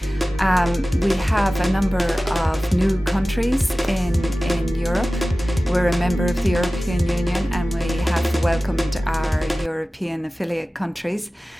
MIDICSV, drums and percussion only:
0, 0, Header, 1, 2, 480
1, 0, Start_track
1, 0, Key_signature, -2, "minor"
1, 0, Tempo, 357143
1, 1726, Time_signature, 4, 2, 24, 8
1, 12978, End_track
2, 0, Start_track
2, 0, Title_t, "Drums"
2, 42, Note_on_c, 9, 42, 68
2, 176, Note_off_c, 9, 42, 0
2, 281, Note_on_c, 9, 38, 116
2, 281, Note_on_c, 9, 42, 86
2, 415, Note_off_c, 9, 38, 0
2, 415, Note_off_c, 9, 42, 0
2, 520, Note_on_c, 9, 42, 69
2, 655, Note_off_c, 9, 42, 0
2, 762, Note_on_c, 9, 42, 91
2, 886, Note_on_c, 9, 38, 52
2, 896, Note_off_c, 9, 42, 0
2, 1000, Note_on_c, 9, 42, 80
2, 1020, Note_off_c, 9, 38, 0
2, 1127, Note_on_c, 9, 38, 45
2, 1135, Note_off_c, 9, 42, 0
2, 1240, Note_on_c, 9, 42, 64
2, 1242, Note_on_c, 9, 36, 89
2, 1261, Note_off_c, 9, 38, 0
2, 1368, Note_on_c, 9, 38, 50
2, 1374, Note_off_c, 9, 42, 0
2, 1377, Note_off_c, 9, 36, 0
2, 1482, Note_off_c, 9, 38, 0
2, 1482, Note_on_c, 9, 38, 104
2, 1482, Note_on_c, 9, 42, 80
2, 1606, Note_off_c, 9, 38, 0
2, 1606, Note_on_c, 9, 38, 52
2, 1616, Note_off_c, 9, 42, 0
2, 1717, Note_on_c, 9, 42, 94
2, 1721, Note_on_c, 9, 36, 113
2, 1740, Note_off_c, 9, 38, 0
2, 1845, Note_on_c, 9, 38, 58
2, 1852, Note_off_c, 9, 42, 0
2, 1856, Note_off_c, 9, 36, 0
2, 1963, Note_on_c, 9, 42, 71
2, 1980, Note_off_c, 9, 38, 0
2, 2087, Note_on_c, 9, 38, 52
2, 2097, Note_off_c, 9, 42, 0
2, 2204, Note_off_c, 9, 38, 0
2, 2204, Note_on_c, 9, 38, 113
2, 2204, Note_on_c, 9, 42, 87
2, 2339, Note_off_c, 9, 38, 0
2, 2339, Note_off_c, 9, 42, 0
2, 2448, Note_on_c, 9, 42, 72
2, 2582, Note_off_c, 9, 42, 0
2, 2686, Note_on_c, 9, 38, 105
2, 2686, Note_on_c, 9, 42, 82
2, 2809, Note_off_c, 9, 38, 0
2, 2809, Note_off_c, 9, 42, 0
2, 2809, Note_on_c, 9, 38, 107
2, 2809, Note_on_c, 9, 42, 81
2, 2926, Note_off_c, 9, 38, 0
2, 2926, Note_off_c, 9, 42, 0
2, 2926, Note_on_c, 9, 38, 108
2, 2926, Note_on_c, 9, 42, 83
2, 3052, Note_off_c, 9, 38, 0
2, 3052, Note_off_c, 9, 42, 0
2, 3052, Note_on_c, 9, 38, 107
2, 3052, Note_on_c, 9, 42, 80
2, 3168, Note_off_c, 9, 38, 0
2, 3168, Note_off_c, 9, 42, 0
2, 3168, Note_on_c, 9, 38, 118
2, 3168, Note_on_c, 9, 42, 89
2, 3293, Note_on_c, 9, 36, 99
2, 3303, Note_off_c, 9, 38, 0
2, 3303, Note_off_c, 9, 42, 0
2, 3414, Note_on_c, 9, 38, 41
2, 3414, Note_on_c, 9, 42, 68
2, 3427, Note_off_c, 9, 36, 0
2, 3539, Note_off_c, 9, 38, 0
2, 3539, Note_on_c, 9, 38, 58
2, 3549, Note_off_c, 9, 42, 0
2, 3647, Note_on_c, 9, 36, 113
2, 3649, Note_on_c, 9, 42, 92
2, 3673, Note_off_c, 9, 38, 0
2, 3775, Note_on_c, 9, 38, 53
2, 3782, Note_off_c, 9, 36, 0
2, 3783, Note_off_c, 9, 42, 0
2, 3890, Note_on_c, 9, 42, 69
2, 3910, Note_off_c, 9, 38, 0
2, 4024, Note_off_c, 9, 42, 0
2, 4129, Note_on_c, 9, 38, 115
2, 4129, Note_on_c, 9, 42, 87
2, 4264, Note_off_c, 9, 38, 0
2, 4264, Note_off_c, 9, 42, 0
2, 4369, Note_on_c, 9, 42, 71
2, 4503, Note_off_c, 9, 42, 0
2, 4608, Note_on_c, 9, 42, 91
2, 4734, Note_on_c, 9, 38, 53
2, 4743, Note_off_c, 9, 42, 0
2, 4847, Note_on_c, 9, 36, 99
2, 4848, Note_on_c, 9, 42, 71
2, 4868, Note_off_c, 9, 38, 0
2, 4973, Note_on_c, 9, 38, 52
2, 4982, Note_off_c, 9, 36, 0
2, 4982, Note_off_c, 9, 42, 0
2, 5089, Note_off_c, 9, 38, 0
2, 5089, Note_on_c, 9, 38, 117
2, 5089, Note_on_c, 9, 42, 90
2, 5214, Note_off_c, 9, 38, 0
2, 5214, Note_on_c, 9, 38, 59
2, 5224, Note_off_c, 9, 42, 0
2, 5327, Note_on_c, 9, 46, 82
2, 5349, Note_off_c, 9, 38, 0
2, 5461, Note_off_c, 9, 46, 0
2, 5567, Note_on_c, 9, 36, 115
2, 5568, Note_on_c, 9, 42, 91
2, 5693, Note_on_c, 9, 38, 57
2, 5702, Note_off_c, 9, 36, 0
2, 5703, Note_off_c, 9, 42, 0
2, 5809, Note_on_c, 9, 42, 72
2, 5828, Note_off_c, 9, 38, 0
2, 5932, Note_on_c, 9, 38, 52
2, 5943, Note_off_c, 9, 42, 0
2, 6046, Note_off_c, 9, 38, 0
2, 6046, Note_on_c, 9, 38, 118
2, 6046, Note_on_c, 9, 42, 88
2, 6180, Note_off_c, 9, 38, 0
2, 6180, Note_off_c, 9, 42, 0
2, 6287, Note_on_c, 9, 42, 69
2, 6421, Note_off_c, 9, 42, 0
2, 6525, Note_on_c, 9, 42, 90
2, 6652, Note_on_c, 9, 38, 55
2, 6659, Note_off_c, 9, 42, 0
2, 6769, Note_off_c, 9, 38, 0
2, 6769, Note_on_c, 9, 38, 55
2, 6769, Note_on_c, 9, 42, 71
2, 6891, Note_off_c, 9, 38, 0
2, 6891, Note_on_c, 9, 38, 41
2, 6903, Note_off_c, 9, 42, 0
2, 7005, Note_off_c, 9, 38, 0
2, 7005, Note_on_c, 9, 38, 120
2, 7005, Note_on_c, 9, 42, 90
2, 7130, Note_on_c, 9, 36, 97
2, 7139, Note_off_c, 9, 38, 0
2, 7139, Note_off_c, 9, 42, 0
2, 7247, Note_on_c, 9, 38, 41
2, 7247, Note_on_c, 9, 42, 68
2, 7264, Note_off_c, 9, 36, 0
2, 7371, Note_off_c, 9, 38, 0
2, 7371, Note_on_c, 9, 38, 58
2, 7382, Note_off_c, 9, 42, 0
2, 7484, Note_on_c, 9, 42, 89
2, 7485, Note_on_c, 9, 36, 114
2, 7505, Note_off_c, 9, 38, 0
2, 7610, Note_on_c, 9, 38, 51
2, 7619, Note_off_c, 9, 36, 0
2, 7619, Note_off_c, 9, 42, 0
2, 7724, Note_on_c, 9, 42, 70
2, 7745, Note_off_c, 9, 38, 0
2, 7859, Note_off_c, 9, 42, 0
2, 7962, Note_on_c, 9, 38, 116
2, 7962, Note_on_c, 9, 42, 85
2, 8096, Note_off_c, 9, 38, 0
2, 8096, Note_off_c, 9, 42, 0
2, 8202, Note_on_c, 9, 42, 70
2, 8336, Note_off_c, 9, 42, 0
2, 8442, Note_on_c, 9, 42, 90
2, 8564, Note_on_c, 9, 38, 53
2, 8576, Note_off_c, 9, 42, 0
2, 8679, Note_on_c, 9, 42, 69
2, 8682, Note_on_c, 9, 36, 101
2, 8699, Note_off_c, 9, 38, 0
2, 8803, Note_on_c, 9, 38, 54
2, 8813, Note_off_c, 9, 42, 0
2, 8816, Note_off_c, 9, 36, 0
2, 8917, Note_off_c, 9, 38, 0
2, 8917, Note_on_c, 9, 38, 120
2, 8917, Note_on_c, 9, 42, 91
2, 9046, Note_off_c, 9, 38, 0
2, 9046, Note_on_c, 9, 38, 59
2, 9051, Note_off_c, 9, 42, 0
2, 9159, Note_on_c, 9, 46, 82
2, 9181, Note_off_c, 9, 38, 0
2, 9293, Note_off_c, 9, 46, 0
2, 9399, Note_on_c, 9, 42, 92
2, 9402, Note_on_c, 9, 36, 116
2, 9526, Note_on_c, 9, 38, 61
2, 9534, Note_off_c, 9, 42, 0
2, 9537, Note_off_c, 9, 36, 0
2, 9642, Note_on_c, 9, 42, 69
2, 9661, Note_off_c, 9, 38, 0
2, 9767, Note_on_c, 9, 38, 53
2, 9776, Note_off_c, 9, 42, 0
2, 9880, Note_off_c, 9, 38, 0
2, 9880, Note_on_c, 9, 38, 115
2, 9880, Note_on_c, 9, 42, 85
2, 10014, Note_off_c, 9, 38, 0
2, 10014, Note_off_c, 9, 42, 0
2, 10120, Note_on_c, 9, 42, 73
2, 10255, Note_off_c, 9, 42, 0
2, 10365, Note_on_c, 9, 42, 91
2, 10491, Note_on_c, 9, 38, 54
2, 10499, Note_off_c, 9, 42, 0
2, 10608, Note_off_c, 9, 38, 0
2, 10608, Note_on_c, 9, 38, 54
2, 10608, Note_on_c, 9, 42, 70
2, 10731, Note_off_c, 9, 38, 0
2, 10731, Note_on_c, 9, 38, 43
2, 10742, Note_off_c, 9, 42, 0
2, 10844, Note_off_c, 9, 38, 0
2, 10844, Note_on_c, 9, 38, 108
2, 10844, Note_on_c, 9, 42, 81
2, 10971, Note_off_c, 9, 38, 0
2, 10971, Note_off_c, 9, 42, 0
2, 10971, Note_on_c, 9, 38, 111
2, 10971, Note_on_c, 9, 42, 83
2, 11085, Note_off_c, 9, 38, 0
2, 11085, Note_off_c, 9, 42, 0
2, 11085, Note_on_c, 9, 38, 102
2, 11085, Note_on_c, 9, 42, 80
2, 11210, Note_off_c, 9, 38, 0
2, 11210, Note_off_c, 9, 42, 0
2, 11210, Note_on_c, 9, 38, 108
2, 11210, Note_on_c, 9, 42, 84
2, 11327, Note_on_c, 9, 36, 116
2, 11328, Note_off_c, 9, 42, 0
2, 11328, Note_on_c, 9, 42, 91
2, 11345, Note_off_c, 9, 38, 0
2, 11457, Note_on_c, 9, 38, 51
2, 11461, Note_off_c, 9, 36, 0
2, 11462, Note_off_c, 9, 42, 0
2, 11570, Note_on_c, 9, 42, 70
2, 11591, Note_off_c, 9, 38, 0
2, 11704, Note_off_c, 9, 42, 0
2, 11807, Note_on_c, 9, 38, 114
2, 11807, Note_on_c, 9, 42, 87
2, 11942, Note_off_c, 9, 38, 0
2, 11942, Note_off_c, 9, 42, 0
2, 12046, Note_on_c, 9, 42, 69
2, 12181, Note_off_c, 9, 42, 0
2, 12287, Note_on_c, 9, 42, 91
2, 12413, Note_on_c, 9, 38, 52
2, 12422, Note_off_c, 9, 42, 0
2, 12526, Note_on_c, 9, 36, 99
2, 12526, Note_on_c, 9, 42, 69
2, 12548, Note_off_c, 9, 38, 0
2, 12653, Note_on_c, 9, 38, 53
2, 12660, Note_off_c, 9, 36, 0
2, 12661, Note_off_c, 9, 42, 0
2, 12768, Note_off_c, 9, 38, 0
2, 12768, Note_on_c, 9, 38, 119
2, 12768, Note_on_c, 9, 42, 93
2, 12892, Note_off_c, 9, 38, 0
2, 12892, Note_on_c, 9, 38, 59
2, 12902, Note_off_c, 9, 42, 0
2, 12978, Note_off_c, 9, 38, 0
2, 12978, End_track
0, 0, End_of_file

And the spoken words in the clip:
Um, we have a number of new countries in in Europe. We're a member of the European Union, and we have welcomed our European affiliate countries.